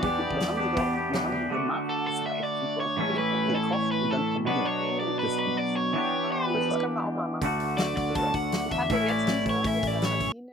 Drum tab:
HH |o---o---o---o---|----------------|----------------|----------------|
SD |----o-------o---|----------------|----------------|----------------|
T1 |--------------o-|----------------|----------------|----------------|
BD |o--o----o-------|----------------|----------------|----------------|

HH |----------------|o-o-o-o-o-o-o-o-|o-o-o-o-o-o-o-o-|
SD |----------------|----o-------o---|----o-------o---|
T1 |----------------|----------------|----------------|
BD |----------------|o-----o-o-o---o-|o-----o-o-o---o-|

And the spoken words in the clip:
gut. Wir haben die doch, wir haben die gemacht. Das war echt super. Haben wir die paniert? Gekocht und dann paniert. Mm, Das fand ich super. war cool. Das Das, können wir auch lecker. mal machen. Ja, das war echt. Ich hatte jetzt diese Woche in der Kantine